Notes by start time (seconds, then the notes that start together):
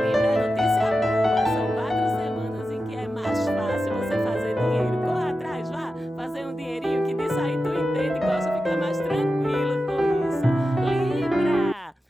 Already playing: A3 C4 E4 C5
0.14 A2 D5
0.36 A3 E5
0.59 A2 F#5
0.80 A3 E5
0.91 D5
1.02 A2 E5
1.24 A3 F#5
1.37 G5
1.45 A2 B3 D#4 A5
1.69 A3
1.90 A2 F#5
2.13 A3
2.36 A2
2.58 A3
2.80 A2
3.02 A3
3.25 G2 B3 E4 E5
3.47 G3 D5
3.69 G2 C5
3.90 G3 B4
4.02 C5
4.11 A2 A3 E4 D5
4.35 A3 C5
4.57 B2 A3 D#4 B4
4.80 B3 F#4
5.03 E3 B3 E4 F#4
5.28 E4
5.49 E3 E4
5.71 E4
5.94 E3
6.18 E4
6.39 E3
6.62 E4
6.84 E3 G4
7.19 A4
7.30 D3 B4
7.65 A4
7.76 D#3 B4
7.99 C5
8.10 E5
8.21 F#3 D#5
8.32 E5
8.65 E3 C5
9.00 B4
9.10 D3 G4
9.44 A4
9.54 B4
9.88 G4
9.98 E3 G4
10.10 F#4
10.21 E4
10.32 D4
10.43 C3 C4 E4
10.77 F#4
10.87 G4
10.99 F#4
11.11 D4
11.22 E4
11.31 G3 D4 F4
11.53 G4